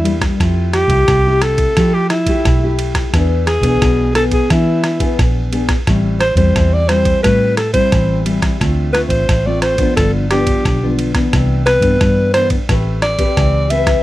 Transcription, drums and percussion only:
0.05 ride
0.21 kick, cross-stick, ride
0.40 kick, cross-stick, ride
0.73 cross-stick, ride
0.90 kick, ride
1.08 kick, cross-stick, ride
1.42 cross-stick, ride
1.58 kick, ride
1.77 kick, cross-stick, ride
2.10 cross-stick, ride
2.26 kick, ride
2.45 kick, cross-stick, ride
2.79 ride
2.95 kick, cross-stick, ride
3.14 kick, cross-stick, ride
3.47 cross-stick, ride
3.63 kick, ride
3.82 kick, cross-stick, ride
4.15 cross-stick, ride
4.31 kick, ride
4.50 kick, cross-stick, ride
4.84 cross-stick, ride
5.00 kick, ride
5.19 kick, cross-stick, ride
5.53 ride
5.69 kick, cross-stick, ride
5.87 kick, cross-stick, ride
6.21 cross-stick, ride
6.37 kick, ride
6.56 kick, cross-stick, ride
6.89 cross-stick, ride
7.05 kick, ride
7.24 kick, cross-stick, ride
7.57 cross-stick, ride
7.74 kick, ride
7.92 kick, cross-stick, ride
8.26 ride
8.42 kick, cross-stick, ride
8.61 kick, cross-stick, ride
8.95 cross-stick, ride
9.10 kick, ride
9.29 kick, cross-stick, ride
9.62 cross-stick, ride
9.78 kick, ride
9.97 kick, cross-stick, ride
10.31 cross-stick, ride
10.47 kick, ride
10.65 kick, cross-stick, ride
10.99 ride
11.15 kick, cross-stick, ride
11.33 kick, cross-stick, ride
11.67 cross-stick, ride
11.82 kick, ride
12.01 kick, cross-stick, ride
12.34 cross-stick, ride
12.50 kick, ride
12.69 kick, cross-stick, ride
13.02 cross-stick, ride
13.19 kick, ride
13.37 kick, cross-stick, ride
13.70 ride
13.87 kick, cross-stick, ride

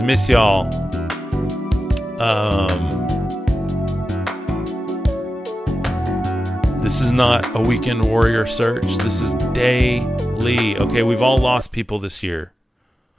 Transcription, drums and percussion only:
0.14 closed hi-hat, mid tom
0.32 kick, closed hi-hat
0.53 closed hi-hat
0.72 closed hi-hat
0.92 closed hi-hat
1.11 clap, closed hi-hat
1.32 closed hi-hat
1.50 closed hi-hat
1.71 kick, closed hi-hat
1.90 kick, closed hi-hat
2.30 closed hi-hat
2.51 closed hi-hat
2.69 clap, closed hi-hat
2.91 closed hi-hat
3.09 closed hi-hat
3.30 closed hi-hat
3.48 kick, closed hi-hat
3.69 closed hi-hat
3.88 closed hi-hat
4.09 closed hi-hat
4.26 clap, closed hi-hat
4.48 closed hi-hat
4.66 closed hi-hat
4.88 closed hi-hat
5.05 kick, closed hi-hat
5.45 closed hi-hat
5.67 closed hi-hat
5.85 clap, closed hi-hat
6.05 closed hi-hat
6.24 closed hi-hat
6.45 closed hi-hat
6.64 kick, closed hi-hat
6.85 closed hi-hat
7.03 closed hi-hat
7.25 closed hi-hat
7.44 clap, closed hi-hat
7.64 closed hi-hat
7.82 closed hi-hat
8.03 kick, closed hi-hat
8.22 kick, closed hi-hat
8.62 closed hi-hat
8.82 closed hi-hat
9.00 clap, closed hi-hat
9.22 closed hi-hat
9.40 closed hi-hat
9.61 closed hi-hat
9.79 kick, closed hi-hat
10.00 closed hi-hat
10.19 closed hi-hat
10.40 closed hi-hat
10.58 clap, closed hi-hat
10.80 closed hi-hat
10.97 closed hi-hat
11.18 closed hi-hat
11.37 kick, closed hi-hat

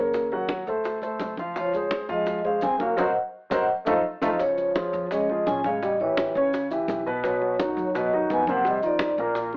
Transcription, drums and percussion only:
0.14 high bongo, high conga, maracas
0.32 high bongo, high conga
0.49 high bongo, high conga, maracas
0.67 high conga, maracas
0.84 high bongo, high conga, maracas
1.02 high bongo, high conga, maracas
1.20 high bongo, low bongo, high conga, maracas
1.37 high bongo, high conga, maracas
1.56 high bongo, high conga, maracas
1.73 high bongo, high conga, maracas
1.91 high bongo, high conga, maracas
2.09 high conga, maracas
2.26 high bongo, high conga, maracas
2.45 high bongo, high conga
2.61 high bongo, low bongo, high conga, maracas
2.79 high bongo, high conga, maracas
2.98 low bongo, high conga, maracas
3.51 low bongo, high conga, maracas
3.86 low bongo, high conga, maracas
4.22 low bongo, high conga, maracas
4.40 high bongo, high conga, maracas
4.58 high bongo, high conga, maracas
4.75 high bongo, high conga, maracas
4.93 high conga, maracas
5.11 high bongo, high conga, maracas
5.29 high bongo, high conga
5.47 high bongo, low bongo, high conga, maracas
5.64 high bongo, high conga, maracas
5.82 high bongo, high conga, maracas
6.00 high bongo, high conga
6.17 high bongo, high conga, maracas
6.35 high conga, maracas
6.53 high bongo, high conga, maracas
6.70 high bongo, high conga, maracas
6.88 high bongo, low bongo, high conga, maracas
7.07 high bongo, maracas
7.24 high bongo, high conga, maracas
7.42 high bongo, high conga
7.59 high bongo, high conga, maracas
7.77 high conga, maracas
7.95 high bongo, high conga, maracas
8.13 high bongo, high conga
8.30 high bongo, low bongo, high conga, maracas
8.47 high bongo, high conga, maracas
8.65 high bongo, high conga, maracas
8.83 high bongo, high conga, maracas
9.00 high bongo, high conga, maracas
9.18 high conga, maracas
9.35 high bongo, high conga, maracas
9.53 high bongo, high conga

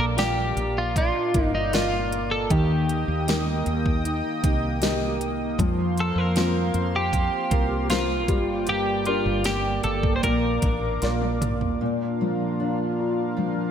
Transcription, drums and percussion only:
0.18 snare, closed hi-hat
0.57 closed hi-hat
0.96 kick, closed hi-hat
1.34 kick, closed hi-hat
1.73 snare, closed hi-hat
2.12 closed hi-hat
2.50 kick, closed hi-hat
2.89 closed hi-hat
3.28 snare, closed hi-hat
3.66 closed hi-hat
3.86 kick
4.05 closed hi-hat
4.44 kick, closed hi-hat
4.82 snare, closed hi-hat
5.21 closed hi-hat
5.59 kick, closed hi-hat
5.98 closed hi-hat
6.36 snare, closed hi-hat
6.74 closed hi-hat
7.13 kick, closed hi-hat
7.51 kick, closed hi-hat
7.90 snare, closed hi-hat
8.28 kick, closed hi-hat
8.67 closed hi-hat
9.05 closed hi-hat
9.44 snare, closed hi-hat
9.84 closed hi-hat
10.03 kick
10.23 kick, closed hi-hat
10.62 kick, closed hi-hat
11.02 snare, closed hi-hat
11.22 high tom
11.42 closed hi-hat, mid tom
11.61 floor tom

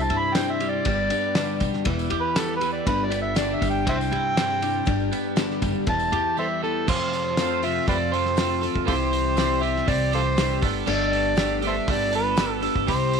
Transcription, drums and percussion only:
0.10 ride
0.35 snare, ride, tambourine
0.48 tambourine
0.60 ride, tambourine
0.85 kick, ride, tambourine
1.10 ride, tambourine
1.35 snare, ride, tambourine
1.60 kick, ride, tambourine
1.73 snare
1.85 kick, ride
1.99 tambourine
2.10 ride
2.36 snare, ride, tambourine
2.50 tambourine
2.61 ride, tambourine
2.87 kick, ride, tambourine
3.12 ride, tambourine
3.36 snare, ride, tambourine
3.62 kick, ride, tambourine
3.87 kick, ride
4.01 tambourine
4.12 ride
4.37 snare, ride, tambourine
4.50 tambourine
4.62 ride, tambourine
4.87 kick, ride
4.99 tambourine
5.12 ride, tambourine
5.37 snare, ride, tambourine
5.50 snare, tambourine
5.62 kick, ride, tambourine
5.74 tambourine
5.87 kick, ride
6.00 tambourine
6.12 ride, tambourine
6.88 kick, crash
7.13 open hi-hat
7.37 snare, open hi-hat, tambourine
7.63 open hi-hat
7.88 kick, open hi-hat
8.14 open hi-hat
8.26 snare
8.37 snare, open hi-hat, tambourine
8.63 open hi-hat
8.76 kick
8.88 kick, open hi-hat
9.13 open hi-hat
9.37 snare, open hi-hat, tambourine
9.63 open hi-hat
9.76 snare
9.88 kick, open hi-hat
10.13 open hi-hat
10.38 snare, open hi-hat, tambourine
10.62 kick, open hi-hat
10.87 crash
11.13 open hi-hat
11.37 snare, open hi-hat, tambourine
11.62 open hi-hat
11.88 kick, open hi-hat
12.13 open hi-hat
12.37 snare, open hi-hat, tambourine
12.63 open hi-hat
12.76 kick
12.88 kick, open hi-hat
13.13 open hi-hat

